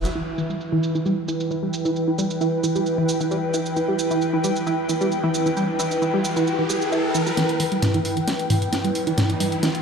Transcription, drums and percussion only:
0.05 closed hi-hat medium
0.05 shaker soft
0.16 shaker soft
0.38 shaker medium
0.50 shaker soft
0.61 shaker soft
0.83 shaker medium
0.95 shaker soft
1.06 shaker soft
1.28 shaker medium
1.40 shaker soft
1.51 shaker soft
1.73 shaker medium
1.85 shaker soft
1.96 shaker soft
2.19 shaker medium
2.30 shaker soft
2.41 shaker soft
2.64 shaker medium
2.75 shaker soft
2.86 shaker soft
3.09 shaker medium
3.21 shaker soft
3.31 shaker soft
3.54 shaker medium
3.66 shaker soft
3.76 shaker soft
3.99 shaker medium
4.11 shaker soft
4.22 shaker soft
4.44 shaker medium
4.56 shaker soft
4.67 shaker soft
4.89 shaker medium
5.01 shaker soft
5.12 shaker soft
5.34 shaker medium
5.46 shaker soft
5.57 shaker soft
5.79 shaker medium
5.91 shaker soft
6.02 shaker soft
6.25 shaker medium
6.36 shaker soft
6.47 shaker soft
6.70 shaker medium
6.82 shaker soft
6.92 shaker soft
7.15 shaker medium
7.27 shaker soft
7.37 snare soft
7.37 closed hi-hat medium
7.49 closed hi-hat medium
7.60 open hi-hat loud
7.72 closed hi-hat medium
7.82 snare medium
7.82 closed hi-hat loud
7.82 mid tom medium
7.94 closed hi-hat medium
8.05 open hi-hat medium
8.17 closed hi-hat medium
8.28 snare medium
8.28 closed hi-hat medium
8.39 closed hi-hat medium
8.50 open hi-hat loud
8.50 mid tom medium
8.62 closed hi-hat medium
8.73 snare medium
8.73 closed hi-hat medium
8.84 closed hi-hat medium
8.95 open hi-hat medium
9.07 closed hi-hat medium
9.18 snare medium
9.18 closed hi-hat medium
9.18 mid tom medium
9.30 closed hi-hat medium
9.40 open hi-hat loud
9.52 closed hi-hat medium
9.63 snare medium
9.63 closed hi-hat loud
9.75 closed hi-hat medium

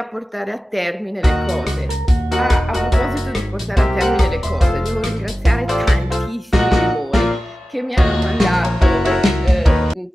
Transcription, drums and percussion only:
1.24 kick loud
1.24 closed hi-hat medium
1.49 closed hi-hat medium
1.67 cross-stick medium
1.67 closed hi-hat medium
1.78 cross-stick soft
1.90 closed hi-hat medium
2.08 kick loud
2.08 closed hi-hat medium
2.32 closed hi-hat medium
2.50 kick medium
2.50 cross-stick loud
2.50 closed hi-hat medium
2.74 closed hi-hat medium
2.92 kick loud
2.92 closed hi-hat medium
3.17 closed hi-hat medium
3.35 cross-stick medium
3.35 closed hi-hat medium
3.59 closed hi-hat medium
3.77 kick loud
3.77 closed hi-hat medium
4.01 closed hi-hat medium
4.19 kick medium
4.19 cross-stick loud
4.19 closed hi-hat medium
4.43 closed hi-hat medium
4.61 kick loud
4.61 closed hi-hat medium
4.86 closed hi-hat medium
5.04 cross-stick medium
5.04 closed hi-hat medium
5.16 cross-stick soft
5.28 closed hi-hat medium
5.45 kick loud
5.45 closed hi-hat medium
5.69 closed hi-hat medium
5.87 kick loud
5.87 cross-stick loud
5.87 closed hi-hat medium
6.12 cross-stick soft
6.12 closed hi-hat medium
6.53 kick loud
6.53 snare loud
6.53 crash medium
6.72 kick medium
6.72 snare loud
7.14 kick medium
7.14 snare loud
7.14 crash medium
7.98 kick loud
7.98 crash medium
8.22 ride medium
8.40 snare medium
8.40 ride medium
8.52 snare soft
8.65 ride medium
8.82 kick loud
8.82 ride medium
9.05 ride medium
9.23 snare loud
9.23 ride medium
9.48 kick medium
9.48 snare soft
9.48 ride medium
9.66 kick loud
9.66 ride medium
9.90 ride medium

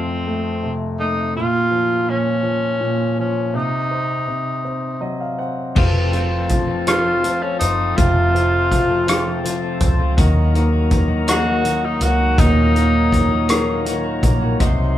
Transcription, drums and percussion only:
5.76 kick loud
5.76 crash medium
6.13 closed hi-hat soft
6.49 kick medium
6.49 closed hi-hat medium
6.87 cross-stick loud
6.87 closed hi-hat medium
7.24 closed hi-hat medium
7.60 closed hi-hat medium
7.98 kick medium
7.98 closed hi-hat medium
8.36 closed hi-hat soft
8.72 kick medium
8.72 cross-stick soft
8.72 closed hi-hat medium
9.08 cross-stick loud
9.08 closed hi-hat medium
9.45 closed hi-hat medium
9.80 kick medium
9.80 closed hi-hat medium
10.18 kick medium
10.18 closed hi-hat medium
10.55 closed hi-hat soft
10.91 kick medium
10.91 closed hi-hat medium
11.28 cross-stick medium
11.28 closed hi-hat medium
11.65 closed hi-hat soft
12.01 closed hi-hat medium
12.38 kick loud
12.38 closed hi-hat medium
12.76 closed hi-hat soft
13.12 kick medium
13.12 cross-stick soft
13.12 closed hi-hat medium
13.49 cross-stick loud
13.49 closed hi-hat medium
13.86 closed hi-hat medium
14.23 kick medium
14.23 closed hi-hat medium
14.60 kick loud
14.60 closed hi-hat medium

